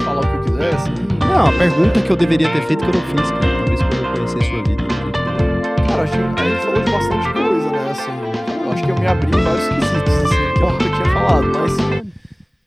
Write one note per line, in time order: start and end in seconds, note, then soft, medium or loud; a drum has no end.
0.00 0.24 A#1 medium
0.00 1.41 A#3 medium
0.00 1.42 D4 medium
0.00 0.68 G4 medium
0.00 1.42 G4 medium
0.00 1.42 A#4 medium
0.12 muted clean electric guitar stroke soft
0.22 0.41 G1 medium
0.22 0.40 D4 medium
0.22 0.36 G4 medium
0.22 0.35 A#4 loud
0.22 kick medium
0.22 closed hi-hat medium
0.36 muted clean electric guitar stroke soft
0.47 muted clean electric guitar stroke soft
0.47 kick medium
0.47 closed hi-hat medium
0.47 high tom medium
0.60 0.69 G2 medium
0.60 0.70 D4 soft
0.60 0.71 G4 medium
0.60 0.72 A#4 medium
0.60 high tom soft
0.71 0.82 G1 medium
0.71 0.89 D4 medium
0.71 0.85 G4 medium
0.71 0.84 A#4 medium
0.71 closed hi-hat medium
0.71 mid tom medium
0.85 1.04 A#1 medium
0.85 muted clean electric guitar stroke soft
0.85 mid tom medium
0.96 muted clean electric guitar stroke soft
0.96 closed hi-hat medium
1.10 1.18 G1 medium
1.10 muted clean electric guitar stroke soft
1.10 mid tom medium
1.21 1.39 A1 medium
1.21 1.38 D4 medium
1.21 1.35 G4 medium
1.21 1.33 A#4 medium
1.21 1.47 D5 medium
1.21 floor tom medium
1.21 open hi-hat medium
1.34 muted clean electric guitar stroke soft
1.34 floor tom medium
1.45 1.64 A#1 medium
1.45 3.38 C4 medium
1.45 1.63 D4 medium
1.45 3.38 D4 medium
1.45 3.39 F4 medium
1.45 1.59 F4 medium
1.45 5.35 A#4 medium
1.45 3.39 A#4 medium
1.45 2.45 C5 loud
1.45 1.58 C5 medium
1.45 5.35 D5 medium
1.45 9.29 C6 medium
1.45 kick loud
1.45 closed hi-hat medium
1.45 crash medium
1.59 1.68 F3 medium
1.59 1.68 D4 medium
1.59 1.68 A#4 medium
1.59 muted clean electric guitar stroke soft
1.70 1.84 D4 medium
1.70 1.83 F4 medium
1.70 1.82 C5 medium
1.70 closed hi-hat medium
1.84 1.92 A#1 medium
1.84 1.93 F3 medium
1.84 1.93 D4 medium
1.84 1.94 D4 soft
1.84 1.94 F4 medium
1.84 1.95 C5 medium
1.84 1.93 C5 medium
1.84 kick medium
1.95 2.19 C2 medium
1.95 2.06 A#3 medium
1.95 2.06 F4 medium
1.95 2.06 D5 medium
1.95 muted clean electric guitar stroke soft
1.95 snare loud
1.95 closed hi-hat medium
2.08 muted clean electric guitar stroke soft
2.19 2.38 A#1 medium
2.19 2.39 F3 medium
2.19 2.36 D4 medium
2.19 2.39 D4 medium
2.19 2.33 F4 medium
2.19 2.39 C5 loud
2.19 2.32 C5 medium
2.19 closed hi-hat medium
2.33 muted clean electric guitar stroke soft
2.44 2.63 A#2 loud
2.44 2.55 F3 medium
2.44 2.61 D4 medium
2.44 2.55 D4 medium
2.44 2.58 F4 loud
2.44 2.55 A#4 medium
2.44 2.79 A#4 medium
2.44 2.56 C5 medium
2.44 closed hi-hat medium
2.57 muted clean electric guitar stroke soft
2.69 2.88 G3 medium
2.69 2.88 E4 loud
2.69 2.88 G4 loud
2.69 muted clean electric guitar stroke soft
2.69 closed hi-hat medium
2.79 2.91 A#1 medium
2.79 2.93 F4 medium
2.79 2.90 A4 medium
2.79 2.93 C5 medium
2.84 2.92 D4 medium
2.93 3.12 C2 medium
2.93 snare loud
2.93 closed hi-hat medium
3.06 3.26 D3 medium
3.06 3.26 C4 medium
3.06 3.27 F4 loud
3.06 muted clean electric guitar stroke soft
3.17 3.36 A1 medium
3.17 3.32 D4 medium
3.17 3.31 F4 medium
3.17 3.30 C5 medium
3.17 3.43 D5 loud
3.17 closed hi-hat medium
3.31 3.41 D4 soft
3.31 3.42 F4 medium
3.31 3.43 C5 medium
3.41 3.61 A#1 loud
3.41 5.34 C4 medium
3.41 3.48 C#4 soft
3.41 3.59 D4 medium
3.41 5.35 F4 medium
3.41 3.56 F4 medium
3.41 5.36 A#4 medium
3.41 4.86 C5 loud
3.41 3.54 C5 loud
3.41 kick loud
3.41 closed hi-hat medium
3.48 5.38 D4 medium
3.56 muted clean electric guitar stroke soft
3.67 muted clean electric guitar stroke soft
3.67 kick loud
3.67 closed hi-hat medium
3.80 3.89 A#1 medium
3.80 3.90 D4 soft
3.80 3.91 F4 medium
3.80 3.91 C5 medium
3.80 kick medium
3.91 4.16 C2 medium
3.91 muted clean electric guitar stroke soft
3.91 snare loud
3.91 closed hi-hat medium
4.04 4.15 D4 medium
4.04 4.15 F4 medium
4.04 4.16 C5 medium
4.16 4.35 A#1 medium
4.16 muted clean electric guitar stroke soft
4.16 closed hi-hat medium
4.29 muted clean electric guitar stroke soft
4.40 4.59 A#2 loud
4.40 muted clean electric guitar stroke soft
4.40 kick medium
4.40 closed hi-hat medium
4.54 muted clean electric guitar stroke soft
4.66 kick loud
4.66 closed hi-hat medium
4.78 4.87 A#1 medium
4.78 muted clean electric guitar stroke medium
4.89 5.08 C2 medium
4.89 5.07 D4 medium
4.89 5.03 F4 medium
4.89 5.02 C5 loud
4.89 snare loud
4.89 closed hi-hat medium
5.03 muted clean electric guitar stroke soft
5.14 5.33 E1 medium
5.14 6.09 D5 loud
5.14 muted clean electric guitar stroke soft
5.14 closed hi-hat medium
5.27 5.38 D4 medium
5.27 5.37 F4 medium
5.27 5.39 C5 medium
5.38 5.57 F1 loud
5.38 7.31 A3 medium
5.38 7.32 C4 medium
5.38 5.56 F4 medium
5.38 7.32 F4 medium
5.38 9.29 A4 medium
5.38 5.52 A4 medium
5.38 7.32 A4 medium
5.38 5.51 C5 loud
5.38 7.34 F5 medium
5.38 kick loud
5.38 closed hi-hat medium
5.52 5.62 F3 medium
5.52 5.62 C4 medium
5.52 5.62 A4 medium
5.52 muted clean electric guitar stroke soft
5.63 5.77 F4 medium
5.63 5.77 A4 medium
5.63 5.76 C5 medium
5.63 closed hi-hat medium
5.77 5.86 F1 loud
5.77 5.86 A3 medium
5.77 5.86 F4 medium
5.77 5.87 F4 soft
5.77 5.88 A4 medium
5.77 5.88 C5 medium
5.77 5.86 C5 medium
5.77 kick loud
5.88 6.07 G1 medium
5.88 5.99 D4 medium
5.88 5.99 A#4 medium
5.88 5.99 D5 medium
5.88 muted clean electric guitar stroke soft
5.88 snare loud
5.88 closed hi-hat medium
5.88 tambourine medium
6.02 muted clean electric guitar stroke soft
6.12 6.31 F1 medium
6.12 6.33 A3 loud
6.12 6.30 F4 medium
6.12 6.33 F4 medium
6.12 6.26 A4 medium
6.12 6.33 C5 loud
6.12 6.25 C5 medium
6.12 closed hi-hat medium
6.26 muted clean electric guitar stroke soft
6.37 6.56 F2 loud
6.37 6.48 F3 medium
6.37 6.48 C4 medium
6.37 6.54 F4 medium
6.37 6.48 A4 loud
6.37 6.51 A4 medium
6.37 6.87 C5 loud
6.37 6.50 C5 medium
6.37 closed hi-hat medium
6.51 muted clean electric guitar stroke soft
6.62 6.82 G3 medium
6.62 6.82 E4 medium
6.62 6.82 G4 loud
6.62 muted clean electric guitar stroke soft
6.62 closed hi-hat medium
6.75 6.84 F1 medium
6.75 6.85 F4 medium
6.75 6.86 A4 medium
6.75 6.87 C5 medium
6.86 7.05 G1 loud
6.86 7.11 A#4 loud
6.86 muted clean electric guitar stroke soft
6.86 snare loud
6.86 closed hi-hat medium
6.86 tambourine medium
7.00 7.20 C3 medium
7.00 7.20 A3 medium
7.00 7.20 F4 loud
7.00 muted clean electric guitar stroke medium
7.11 7.30 E1 medium
7.11 7.25 F4 medium
7.11 7.24 A4 medium
7.11 7.23 C5 loud
7.11 closed hi-hat medium
7.24 7.34 F4 medium
7.24 7.30 G4 medium
7.24 7.35 A4 medium
7.24 7.36 C5 medium
7.35 9.28 A3 medium
7.35 9.29 C4 medium
7.35 7.53 F4 medium
7.35 9.29 F4 medium
7.35 7.82 A4 medium
7.35 7.49 A4 loud
7.35 9.29 A4 medium
7.35 7.48 C5 medium
7.35 9.31 G5 medium
7.49 muted clean electric guitar stroke soft
7.60 muted clean electric guitar stroke soft
7.74 7.84 F4 soft
7.74 7.84 A4 medium
7.74 7.85 C5 medium
7.85 8.08 G4 loud
7.85 muted clean electric guitar stroke soft
7.98 8.08 F4 medium
7.98 8.09 A4 medium
7.98 8.10 C5 medium
8.09 8.23 F4 loud
8.09 muted clean electric guitar stroke soft
8.23 8.33 E4 loud
8.23 muted clean electric guitar stroke medium
8.34 9.33 F4 loud
8.34 muted clean electric guitar stroke soft
8.34 snare medium
8.48 muted clean electric guitar stroke medium
8.48 snare medium
8.72 muted clean electric guitar stroke soft
8.72 high tom medium
8.83 muted clean electric guitar stroke soft
8.83 mid tom medium
8.97 muted clean electric guitar stroke soft
8.97 mid tom medium
9.08 9.25 F4 medium
9.08 9.21 A4 medium
9.08 9.20 C5 medium
9.08 floor tom loud
9.21 muted clean electric guitar stroke medium
9.21 floor tom medium
9.31 9.51 F1 loud
9.31 9.44 F3 medium
9.31 11.25 A3 medium
9.31 11.25 C4 medium
9.31 11.25 D4 medium
9.31 9.44 D4 medium
9.31 11.26 F4 medium
9.31 9.44 A4 medium
9.31 11.26 A4 medium
9.31 9.82 E5 loud
9.31 muted clean electric guitar stroke soft
9.31 kick loud
9.31 closed hi-hat medium
9.31 crash loud
9.46 9.55 D4 medium
9.46 9.57 A4 medium
9.46 9.57 C5 medium
9.57 9.71 D4 medium
9.57 9.70 A4 medium
9.57 9.69 C5 medium
9.57 closed hi-hat medium
9.70 9.79 F1 loud
9.70 muted clean electric guitar stroke soft
9.81 10.00 G1 loud
9.81 10.24 D5 loud
9.81 muted clean electric guitar stroke soft
9.81 snare loud
9.81 closed hi-hat medium
9.81 tambourine medium
9.94 10.04 D4 medium
9.94 10.05 A4 medium
9.94 10.06 C5 medium
10.06 10.25 F1 medium
10.06 10.27 F3 medium
10.06 10.20 D4 medium
10.06 10.27 D4 loud
10.06 10.27 A4 loud
10.06 10.20 A4 medium
10.06 10.18 C5 medium
10.06 kick loud
10.06 closed hi-hat medium
10.20 muted clean electric guitar stroke soft
10.20 closed hi-hat medium
10.25 10.31 D5 medium
10.31 10.49 F2 loud
10.31 10.80 C5 loud
10.31 muted clean electric guitar stroke soft
10.31 kick medium
10.31 closed hi-hat loud
10.44 muted clean electric guitar stroke soft
10.56 kick loud
10.56 closed hi-hat medium
10.68 10.77 F1 medium
10.68 muted clean electric guitar stroke medium
10.80 10.99 G1 loud
10.80 11.06 A4 medium
10.80 muted clean electric guitar stroke soft
10.80 snare loud
10.80 closed hi-hat medium
10.80 tambourine medium
10.93 11.03 D4 medium
10.93 11.04 A4 medium
10.93 11.05 C5 medium
11.04 11.23 E1 medium
11.04 11.18 D4 medium
11.04 11.99 G4 medium
11.04 11.18 A4 medium
11.04 11.17 C5 medium
11.04 kick loud
11.04 closed hi-hat medium
11.18 muted clean electric guitar stroke soft
11.28 11.48 F1 loud
11.28 11.41 F3 medium
11.28 12.01 A3 medium
11.28 12.01 C4 medium
11.28 11.41 D4 medium
11.28 12.01 D4 medium
11.28 12.01 F4 medium
11.28 11.41 A4 loud
11.28 12.01 A4 medium
11.28 muted clean electric guitar stroke soft
11.28 kick loud
11.28 closed hi-hat medium
11.42 11.52 D4 medium
11.42 11.53 A4 medium
11.42 11.54 C5 medium
11.53 11.67 D4 medium
11.53 11.67 A4 medium
11.53 11.66 C5 medium
11.53 closed hi-hat medium
11.67 11.76 F1 loud
11.67 muted clean electric guitar stroke medium
11.78 11.97 G1 loud
11.78 12.01 A4 loud
11.78 muted clean electric guitar stroke soft
11.78 snare loud
11.78 closed hi-hat medium
11.78 tambourine medium
11.91 12.01 D4 medium
11.91 12.01 A4 medium
11.91 12.01 C5 medium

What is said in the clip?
falar o que eu quiser, assim. Não, a pergunta é. que eu deveria ter feito que eu não fiz, cara. Talvez que eu não conhecesse sua vida do jeito que deveria. Cara, acho que a gente falou de bastante coisa, né? Assim, Fala. eu acho que eu me abri em vários quesitos, assim, que eu Porra. nunca tinha falado. Mas,